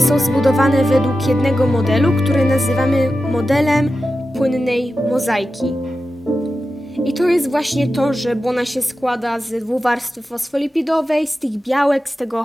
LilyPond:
<<
  \new Staff \with { instrumentName = "Violin" } { \time 3/4 \key c \major \tempo 4 = 93 b'8 a'8 g'4 b'4 | d''2~ d''8 r8 | r2. | r2. |
r2. | r2. | }
  \new Staff \with { instrumentName = "Synth pluck" } { \time 3/4 \key c \major g'16 g''16 r16 g'16 r8 g'16 g''16 g''16 g'16 b'16 b'16 | e'16 d''16 r16 e'16 r8 e'16 d''16 d''16 e'16 g'16 g'16 | r2. | r2. |
r2. | r2. | }
  \new Staff \with { instrumentName = "Analog synth pad" } { \time 3/4 \key c \major << { <b d''>2.~ | <b d''>2. | r2. | r2. |
r2. | r2. | } \\ { d'2. | e'2. | r2. | r2. |
r2. | r2. | } >> }
  \new Staff \with { instrumentName = "Cello" } { \time 3/4 \key c \major d'4. e'8 d'8. c'16 | b2~ b8 r8 | r2. | r2. |
r2. | r2. | }
  \new Staff \with { instrumentName = "Grand piano" } { \time 3/4 \key c \major r2. | r2. | r8 e''4. d''4 | c''4 a'4. r8 |
<c, c a c' e' c''>2.~ | <c, c a c' e' c''>2. | }
  \new Staff \with { instrumentName = "Grand piano" } { \time 3/4 \key c \major \tuplet 3/2 { g,8 d8 b8 d'8 d''8 d'8 d8 b8 d8 } | \tuplet 3/2 { g,8 d8 b8 e'8 d''8 e'8 d8 b8 d8 } | c,4 <a e' c''>4 <a e' c''>4 | f,4 <a d' c''>4 <a d' c''>4 |
r2. | r2. | }
  \new Staff \with { instrumentName = "Double bass" } { \clef bass \time 3/4 \key c \major g,,2.~ | g,,2. | r2. | r2. |
r2. | r2. | }
>>